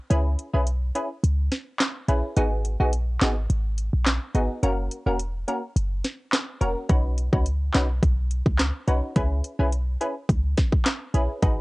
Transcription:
0.10 0.36 C#2 loud
0.10 0.50 C#4 medium
0.10 0.50 E4 medium
0.10 0.50 G#4 medium
0.10 0.50 B4 loud
0.10 closed hi-hat medium
0.39 closed hi-hat soft
0.53 0.91 B1 medium
0.53 0.65 C#4 medium
0.53 0.66 E4 medium
0.53 0.66 G#4 medium
0.53 0.66 B4 medium
0.67 closed hi-hat medium
0.95 1.09 C#4 medium
0.95 1.09 E4 medium
0.95 1.09 G#4 medium
0.95 1.09 B4 medium
0.95 closed hi-hat medium
1.23 1.49 C#2 loud
1.23 closed hi-hat medium
1.52 snare medium
1.52 closed hi-hat soft
1.80 snare loud
1.80 clap loud
1.80 closed hi-hat medium
2.08 2.22 A#1 medium
2.08 2.35 C#4 medium
2.08 2.35 E4 medium
2.08 2.35 G#4 medium
2.08 2.35 B4 medium
2.08 closed hi-hat soft
2.37 2.76 G#1 loud
2.37 2.76 B3 medium
2.37 2.76 D#4 medium
2.37 2.77 F#4 medium
2.37 2.77 G#4 loud
2.37 closed hi-hat medium
2.65 closed hi-hat medium
2.80 3.18 A#1 medium
2.80 2.92 B3 medium
2.80 2.92 D#4 medium
2.80 2.92 F#4 medium
2.80 2.92 G#4 medium
2.93 closed hi-hat medium
3.21 3.47 G#1 medium
3.21 3.35 B3 medium
3.21 3.35 D#4 medium
3.21 3.35 F#4 medium
3.21 3.36 G#4 medium
3.21 snare loud
3.21 clap medium
3.21 closed hi-hat medium
3.50 3.89 G#1 loud
3.50 closed hi-hat medium
3.78 closed hi-hat soft
3.93 4.19 A#1 medium
4.06 snare loud
4.06 clap loud
4.06 closed hi-hat medium
4.35 4.48 G#1 medium
4.35 4.61 B3 medium
4.35 4.61 D#4 medium
4.35 4.61 F#4 medium
4.35 4.61 G#4 medium
4.35 closed hi-hat soft
4.63 4.89 F#1 loud
4.63 5.03 A#3 medium
4.63 5.03 C#4 medium
4.63 5.03 F#4 medium
4.63 5.03 A#4 loud
4.63 closed hi-hat medium
4.91 closed hi-hat medium
5.06 5.44 E1 medium
5.06 5.18 A#3 medium
5.06 5.18 C#4 medium
5.06 5.19 F#4 medium
5.06 5.19 A#4 medium
5.19 closed hi-hat medium
5.48 5.62 A#3 medium
5.48 5.62 C#4 medium
5.48 5.62 F#4 medium
5.48 5.62 A#4 medium
5.48 closed hi-hat medium
5.76 6.02 F#1 loud
5.76 closed hi-hat medium
6.04 snare medium
6.04 closed hi-hat medium
6.33 snare loud
6.33 clap loud
6.33 closed hi-hat medium
6.61 6.75 E1 medium
6.61 6.87 A#3 medium
6.61 6.87 C#4 medium
6.61 6.87 F#4 medium
6.61 6.88 A#4 medium
6.61 closed hi-hat soft
6.89 7.29 B1 loud
6.89 7.29 C#4 medium
6.89 7.29 D#4 medium
6.89 7.29 F#4 medium
6.89 7.29 B4 loud
6.89 kick loud
6.89 closed hi-hat medium
7.18 closed hi-hat medium
7.33 7.70 C#2 medium
7.33 7.45 C#4 medium
7.33 7.45 D#4 medium
7.33 7.45 F#4 medium
7.33 7.45 B4 medium
7.33 kick medium
7.46 closed hi-hat medium
7.74 8.00 B1 loud
7.74 7.88 C#4 medium
7.74 7.88 D#4 medium
7.74 7.88 F#4 medium
7.74 7.88 B4 medium
7.74 snare loud
7.74 clap medium
7.74 closed hi-hat medium
8.03 8.42 B1 loud
8.03 kick medium
8.03 closed hi-hat medium
8.31 closed hi-hat medium
8.46 8.71 C#2 medium
8.46 kick medium
8.59 snare loud
8.59 clap medium
8.59 closed hi-hat medium
8.87 9.01 B1 medium
8.87 9.14 C#4 medium
8.87 9.14 D#4 medium
8.87 9.14 F#4 medium
8.87 9.14 B4 medium
8.87 closed hi-hat soft
9.16 9.41 C#2 loud
9.16 9.56 C#4 medium
9.16 9.56 E4 medium
9.16 9.56 G#4 medium
9.16 9.56 B4 loud
9.16 kick loud
9.16 closed hi-hat medium
9.44 closed hi-hat medium
9.59 9.97 B1 medium
9.59 9.71 C#4 medium
9.59 9.71 E4 medium
9.59 9.71 G#4 medium
9.59 9.72 B4 medium
9.72 closed hi-hat medium
10.01 10.14 C#4 medium
10.01 10.14 E4 medium
10.01 10.14 G#4 medium
10.01 10.15 B4 medium
10.01 closed hi-hat medium
10.29 10.55 C#2 loud
10.29 kick medium
10.29 closed hi-hat medium
10.57 kick medium
10.57 snare medium
10.57 closed hi-hat medium
10.72 kick medium
10.86 snare loud
10.86 clap medium
10.86 closed hi-hat medium
11.14 11.28 A#1 medium
11.14 11.40 C#4 medium
11.14 11.40 E4 medium
11.14 11.40 G#4 medium
11.14 11.40 B4 medium
11.14 closed hi-hat soft
11.42 11.61 G#1 loud
11.42 11.61 D#4 medium
11.42 11.61 F#4 medium
11.42 11.61 G#4 medium
11.42 11.61 B4 loud
11.42 kick loud
11.42 closed hi-hat medium

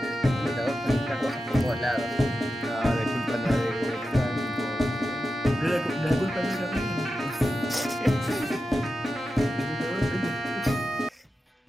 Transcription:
0.00 11.09 A#2 medium
0.00 1.33 A#3 medium
0.00 0.24 A#4 medium
0.00 snare medium
0.24 0.46 C4 loud
0.24 concert bass drum medium
0.24 snare loud
0.46 0.68 D4 loud
0.46 snare medium
0.67 0.89 F4 loud
0.67 snare medium
0.89 1.07 D4 loud
0.89 concert bass drum medium
0.89 snare loud
1.07 1.29 C4 loud
1.07 1.11 F4 loud
1.22 snare medium
1.29 1.33 D4 medium
1.33 1.48 A#3 medium
1.43 snare soft
1.48 1.55 C4 medium
1.54 2.63 A#3 loud
1.54 concert bass drum medium
1.54 snare loud
1.97 snare medium
2.19 concert bass drum medium
2.19 snare loud
2.30 snare soft
2.41 snare medium
2.52 snare soft
2.63 2.82 D4 medium
2.63 snare medium
2.82 3.28 D#4 loud
2.82 2.85 F4 loud
2.82 concert bass drum medium
2.82 snare loud
2.95 snare soft
3.06 snare medium
3.17 snare soft
3.28 3.46 D4 medium
3.28 snare medium
3.46 3.50 F4 medium
3.46 concert bass drum medium
3.46 snare loud
3.50 3.71 C4 medium
3.71 3.89 A#3 medium
3.82 snare medium
3.89 3.93 D4 medium
3.93 4.03 C4 medium
4.03 4.14 D#4 medium
4.03 4.07 F4 medium
4.03 snare soft
4.14 5.46 D4 loud
4.14 concert bass drum medium
4.14 snare loud
4.36 snare medium
4.58 snare medium
4.80 concert bass drum medium
4.80 snare loud
4.91 snare soft
5.02 snare medium
5.24 snare medium
5.45 5.90 D#4 loud
5.45 concert bass drum medium
5.45 snare loud
5.56 snare soft
5.67 snare medium
5.78 snare soft
5.88 6.29 D4 loud
5.88 snare medium
6.10 concert bass drum medium
6.10 snare loud
6.29 6.54 A#3 loud
6.29 6.32 F4 loud
6.43 snare medium
6.54 6.73 D4 medium
6.65 snare soft
6.73 7.05 F4 loud
6.73 6.77 G4 loud
6.73 concert bass drum medium
6.73 snare medium
6.97 snare medium
7.05 7.10 F4 loud
7.05 7.08 G4 loud
7.10 7.14 G4 medium
7.14 7.19 F4 loud
7.19 7.30 D#4 loud
7.19 snare medium
7.30 7.41 D#4 medium
7.30 7.33 F4 medium
7.41 7.84 D4 loud
7.41 concert bass drum medium
7.41 snare loud
7.52 snare soft
7.63 snare medium
7.74 snare soft
7.84 8.06 F4 loud
7.84 snare medium
8.06 8.28 C4 loud
8.06 concert bass drum medium
8.06 snare loud
8.18 snare soft
8.28 8.43 D4 loud
8.28 snare medium
8.40 8.50 G4 medium
8.40 snare soft
8.50 8.84 F4 loud
8.50 snare medium
8.72 concert bass drum medium
8.72 snare loud
8.84 9.05 D#4 loud
9.05 9.16 D4 medium
9.05 snare medium
9.16 9.26 C4 medium
9.26 9.30 D4 medium
9.26 snare soft
9.30 9.38 C4 medium
9.37 10.68 A#3 medium
9.37 concert bass drum medium
9.37 snare loud
9.58 snare medium
9.80 snare medium
10.01 concert bass drum medium
10.01 snare loud
10.12 snare soft
10.23 snare medium
10.34 snare soft
10.45 snare medium
10.66 11.09 D#5 loud
10.66 concert bass drum medium
10.66 snare loud
10.99 snare medium

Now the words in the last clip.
te está diciendo que a Godhan le tiran rosas por todos lados. No, la culpa no era de Godhan ni como vestía. No la culpa no era mía ni como. El velador eres tú.